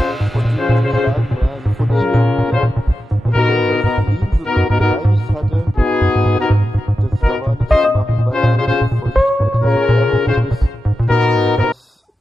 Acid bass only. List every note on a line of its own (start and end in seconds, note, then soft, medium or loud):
0.20 0.28 G#2 medium
0.34 0.43 A#2 medium
0.44 0.56 A#2 medium
0.69 0.84 A#2 loud
0.82 0.91 C3 medium
0.93 0.97 A#2 medium
1.06 1.12 A#2 medium
1.17 1.25 A#2 medium
1.31 1.34 A#2 medium
1.41 1.46 A#1 medium
1.65 1.73 G#2 medium
1.79 1.88 A#2 medium
1.89 2.01 A#2 medium
2.14 2.29 A#2 medium
2.28 2.36 C3 medium
2.38 2.43 A#2 medium
2.52 2.58 A#2 medium
2.62 2.70 A#2 medium
2.76 2.80 A#2 medium
2.87 2.91 A#1 medium
3.11 3.18 G#2 medium
3.25 3.33 A#2 medium
3.35 3.60 A#2 medium
3.59 3.74 G#2 loud
3.73 3.81 A#2 medium
3.83 3.88 G#2 medium
3.97 4.03 G#2 medium
4.07 4.15 G#2 medium
4.21 4.25 G#2 medium
4.32 4.36 G#1 medium
4.56 4.64 F#2 medium
4.69 4.78 G#2 medium
4.80 4.92 G#2 medium
5.04 5.20 G#2 medium
5.18 5.27 A#2 medium
5.29 5.33 G#2 medium
5.42 5.48 G#2 medium
5.52 5.60 G#2 medium
5.67 5.70 G#2 medium
5.77 5.81 G#1 medium
6.01 6.09 F#2 medium
6.15 6.24 G#2 medium
6.25 6.37 G#2 medium
6.50 6.65 G#2 loud
6.63 6.72 A#2 medium
6.74 6.78 G#2 medium
6.88 6.93 G#2 medium
6.98 7.06 G#2 medium
7.12 7.15 G#2 medium
7.22 7.27 G#1 medium
7.46 7.54 A#2 medium
7.60 7.63 A#2 medium
7.70 7.75 A#1 medium
7.95 8.02 G#2 medium
8.08 8.17 A#2 medium
8.18 8.30 A#2 medium
8.43 8.58 A#2 loud
8.57 8.65 C3 medium
8.67 8.72 A#2 medium
8.81 8.87 A#2 medium
8.91 8.99 A#2 medium
9.05 9.09 A#2 medium
9.16 9.20 A#1 medium
9.40 9.47 G#2 medium
9.54 9.62 A#2 medium
9.64 9.76 A#2 medium
9.88 10.03 A#2 medium
10.02 10.11 C3 medium
10.12 10.17 A#2 medium
10.27 10.32 A#2 medium
10.37 10.44 A#2 medium
10.51 10.54 A#2 medium
10.61 10.65 A#1 medium
10.85 10.93 G#2 medium
10.99 11.07 A#2 medium
11.09 11.35 A#2 medium
11.33 11.49 G#2 loud
11.47 11.56 A#2 medium
11.58 11.62 G#2 medium